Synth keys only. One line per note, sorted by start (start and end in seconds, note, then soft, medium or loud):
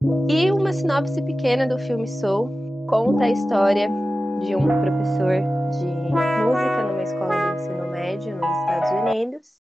0.01 3.03 C#3 medium
0.01 3.05 C#4 medium
0.07 3.06 E4 medium
0.07 3.07 B4 medium
0.12 3.09 D#5 medium
3.06 4.57 G#3 medium
3.06 4.58 D4 medium
3.11 4.59 F#4 medium
3.11 4.60 B4 medium
3.16 4.62 G#5 medium
4.59 6.08 C#3 medium
4.59 6.10 C#4 medium
4.64 6.12 D#4 medium
4.64 6.13 B4 medium
4.69 6.14 F5 medium
6.09 9.11 C#3 medium
6.09 9.12 C#4 medium
6.14 9.13 E4 medium
6.14 9.13 B4 medium
6.20 8.41 D#5 medium
8.42 8.66 G#5 medium
8.42 8.66 B5 medium
8.68 8.80 E5 medium
8.68 8.79 G#5 medium
8.82 9.04 D#5 medium
8.82 9.04 F#5 medium
9.06 9.13 C#5 soft
9.06 9.13 E5 medium